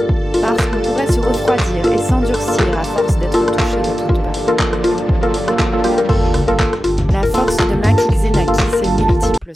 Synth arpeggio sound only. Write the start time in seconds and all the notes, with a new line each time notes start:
0.34 F4
0.73 A#4
1.09 F4
1.48 A#4
1.84 F4
2.23 A#4
2.59 F4
2.98 A#4
3.34 F4
3.73 A#4
4.09 F4
4.48 A#4
4.84 F4
5.23 A#4
5.59 F4
5.98 A#4
6.09 F4
6.48 A#4
6.84 F4
7.23 A#4
7.59 F4
7.98 A#4
8.34 F4
8.73 A#4
9.09 F4